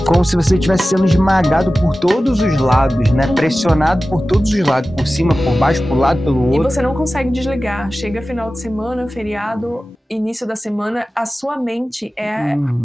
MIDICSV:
0, 0, Header, 1, 5, 480
1, 0, Start_track
1, 0, Tempo, 645161
1, 108, Time_signature, 4, 2, 24, 8
1, 7406, End_track
2, 0, Start_track
2, 0, Title_t, "Tine electric piano"
2, 0, Program_c, 0, 4
2, 0, Control_c, 0, 64, 127
2, 0, Note_on_c, 0, 49, 50
2, 0, Note_on_c, 0, 52, 42
2, 0, Note_on_c, 0, 54, 38
2, 0, Note_on_c, 0, 59, 36
2, 0, Note_on_c, 0, 63, 46
2, 0, Note_on_c, 0, 68, 80
2, 78, Note_off_c, 0, 49, 0
2, 119, Control_c, 0, 64, 0
2, 121, Note_off_c, 0, 59, 0
2, 122, Note_off_c, 0, 63, 0
2, 126, Note_off_c, 0, 52, 0
2, 126, Note_off_c, 0, 54, 0
2, 264, Control_c, 0, 64, 127
2, 356, Note_on_c, 0, 54, 50
2, 358, Note_on_c, 0, 58, 45
2, 359, Note_on_c, 0, 59, 42
2, 363, Note_on_c, 0, 61, 51
2, 557, Note_off_c, 0, 68, 0
2, 585, Note_on_c, 0, 73, 81
2, 1042, Note_off_c, 0, 54, 0
2, 1043, Note_off_c, 0, 58, 0
2, 1044, Note_off_c, 0, 59, 0
2, 1046, Note_off_c, 0, 61, 0
2, 1062, Note_on_c, 0, 75, 79
2, 1081, Note_off_c, 0, 73, 0
2, 1770, Note_off_c, 0, 75, 0
2, 1779, Note_on_c, 0, 75, 81
2, 1889, Note_off_c, 0, 75, 0
2, 2018, Note_on_c, 0, 73, 70
2, 2269, Note_on_c, 0, 54, 46
2, 2273, Note_on_c, 0, 58, 42
2, 2276, Note_on_c, 0, 59, 43
2, 2279, Note_on_c, 0, 61, 53
2, 2596, Note_off_c, 0, 54, 0
2, 2598, Note_off_c, 0, 58, 0
2, 2599, Note_off_c, 0, 59, 0
2, 2601, Note_off_c, 0, 61, 0
2, 3433, Note_off_c, 0, 73, 0
2, 3898, Note_on_c, 0, 54, 66
2, 3924, Note_on_c, 0, 61, 61
2, 3953, Note_on_c, 0, 63, 59
2, 3960, Control_c, 0, 64, 0
2, 3979, Note_on_c, 0, 64, 60
2, 4006, Note_on_c, 0, 71, 76
2, 4106, Control_c, 0, 64, 127
2, 6929, Note_off_c, 0, 54, 0
2, 6943, Note_off_c, 0, 61, 0
2, 6957, Note_off_c, 0, 63, 0
2, 6970, Note_off_c, 0, 64, 0
2, 6983, Note_off_c, 0, 71, 0
2, 7406, End_track
3, 0, Start_track
3, 0, Title_t, "Fingered electric bass"
3, 0, Program_c, 1, 33
3, 0, Note_on_c, 1, 32, 78
3, 91, Note_off_c, 1, 32, 0
3, 113, Note_on_c, 1, 32, 80
3, 540, Note_off_c, 1, 32, 0
3, 832, Note_on_c, 1, 30, 69
3, 1083, Note_off_c, 1, 30, 0
3, 1083, Note_on_c, 1, 32, 78
3, 1291, Note_off_c, 1, 32, 0
3, 1314, Note_on_c, 1, 30, 75
3, 1428, Note_off_c, 1, 30, 0
3, 1693, Note_on_c, 1, 34, 72
3, 1784, Note_off_c, 1, 34, 0
3, 1803, Note_on_c, 1, 33, 70
3, 2011, Note_off_c, 1, 33, 0
3, 2033, Note_on_c, 1, 32, 76
3, 2460, Note_off_c, 1, 32, 0
3, 2752, Note_on_c, 1, 34, 78
3, 3006, Note_off_c, 1, 34, 0
3, 3006, Note_on_c, 1, 32, 81
3, 3212, Note_off_c, 1, 32, 0
3, 3232, Note_on_c, 1, 32, 73
3, 3347, Note_off_c, 1, 32, 0
3, 3609, Note_on_c, 1, 28, 70
3, 3702, Note_off_c, 1, 28, 0
3, 3718, Note_on_c, 1, 38, 75
3, 3928, Note_off_c, 1, 38, 0
3, 3953, Note_on_c, 1, 37, 70
3, 6957, Note_off_c, 1, 37, 0
3, 7406, End_track
4, 0, Start_track
4, 0, Title_t, "Muted fingered electric bass strokes"
4, 739, Note_on_c, 9, 29, 42
4, 813, Note_off_c, 9, 29, 0
4, 2653, Note_on_c, 9, 29, 37
4, 2728, Note_off_c, 9, 29, 0
4, 7406, End_track
5, 0, Start_track
5, 0, Title_t, "Drums"
5, 0, Note_on_c, 9, 42, 43
5, 72, Note_off_c, 9, 42, 0
5, 104, Note_on_c, 9, 42, 63
5, 108, Note_on_c, 9, 36, 84
5, 178, Note_off_c, 9, 42, 0
5, 182, Note_off_c, 9, 36, 0
5, 349, Note_on_c, 9, 42, 59
5, 352, Note_on_c, 9, 36, 73
5, 423, Note_off_c, 9, 42, 0
5, 426, Note_off_c, 9, 36, 0
5, 479, Note_on_c, 9, 42, 43
5, 553, Note_off_c, 9, 42, 0
5, 586, Note_on_c, 9, 42, 64
5, 592, Note_on_c, 9, 37, 91
5, 660, Note_off_c, 9, 42, 0
5, 666, Note_off_c, 9, 37, 0
5, 721, Note_on_c, 9, 42, 31
5, 796, Note_off_c, 9, 42, 0
5, 826, Note_on_c, 9, 36, 77
5, 830, Note_on_c, 9, 42, 56
5, 901, Note_off_c, 9, 36, 0
5, 904, Note_off_c, 9, 42, 0
5, 962, Note_on_c, 9, 42, 37
5, 1036, Note_off_c, 9, 42, 0
5, 1071, Note_on_c, 9, 42, 76
5, 1146, Note_off_c, 9, 42, 0
5, 1196, Note_on_c, 9, 42, 29
5, 1270, Note_off_c, 9, 42, 0
5, 1305, Note_on_c, 9, 42, 54
5, 1307, Note_on_c, 9, 36, 75
5, 1379, Note_off_c, 9, 42, 0
5, 1382, Note_off_c, 9, 36, 0
5, 1443, Note_on_c, 9, 42, 37
5, 1517, Note_off_c, 9, 42, 0
5, 1547, Note_on_c, 9, 42, 66
5, 1566, Note_on_c, 9, 37, 91
5, 1621, Note_off_c, 9, 42, 0
5, 1640, Note_off_c, 9, 37, 0
5, 1682, Note_on_c, 9, 42, 29
5, 1756, Note_off_c, 9, 42, 0
5, 1784, Note_on_c, 9, 42, 56
5, 1858, Note_off_c, 9, 42, 0
5, 1920, Note_on_c, 9, 42, 43
5, 1994, Note_off_c, 9, 42, 0
5, 2023, Note_on_c, 9, 42, 65
5, 2029, Note_on_c, 9, 36, 86
5, 2098, Note_off_c, 9, 42, 0
5, 2103, Note_off_c, 9, 36, 0
5, 2157, Note_on_c, 9, 42, 26
5, 2232, Note_off_c, 9, 42, 0
5, 2272, Note_on_c, 9, 42, 62
5, 2274, Note_on_c, 9, 36, 72
5, 2347, Note_off_c, 9, 42, 0
5, 2348, Note_off_c, 9, 36, 0
5, 2399, Note_on_c, 9, 42, 42
5, 2412, Note_on_c, 9, 37, 29
5, 2474, Note_off_c, 9, 42, 0
5, 2486, Note_off_c, 9, 37, 0
5, 2504, Note_on_c, 9, 42, 64
5, 2510, Note_on_c, 9, 37, 84
5, 2578, Note_off_c, 9, 42, 0
5, 2584, Note_off_c, 9, 37, 0
5, 2745, Note_on_c, 9, 36, 70
5, 2748, Note_on_c, 9, 42, 51
5, 2820, Note_off_c, 9, 36, 0
5, 2822, Note_off_c, 9, 42, 0
5, 2878, Note_on_c, 9, 42, 34
5, 2952, Note_off_c, 9, 42, 0
5, 2987, Note_on_c, 9, 42, 75
5, 3062, Note_off_c, 9, 42, 0
5, 3227, Note_on_c, 9, 42, 53
5, 3228, Note_on_c, 9, 36, 67
5, 3301, Note_off_c, 9, 42, 0
5, 3302, Note_off_c, 9, 36, 0
5, 3358, Note_on_c, 9, 42, 36
5, 3432, Note_off_c, 9, 42, 0
5, 3462, Note_on_c, 9, 42, 66
5, 3481, Note_on_c, 9, 37, 89
5, 3536, Note_off_c, 9, 42, 0
5, 3555, Note_off_c, 9, 37, 0
5, 3600, Note_on_c, 9, 42, 29
5, 3674, Note_off_c, 9, 42, 0
5, 3706, Note_on_c, 9, 42, 52
5, 3714, Note_on_c, 9, 37, 25
5, 3780, Note_off_c, 9, 42, 0
5, 3788, Note_off_c, 9, 37, 0
5, 3841, Note_on_c, 9, 42, 39
5, 3915, Note_off_c, 9, 42, 0
5, 3948, Note_on_c, 9, 49, 63
5, 3949, Note_on_c, 9, 36, 76
5, 4023, Note_off_c, 9, 36, 0
5, 4023, Note_off_c, 9, 49, 0
5, 7406, End_track
0, 0, End_of_file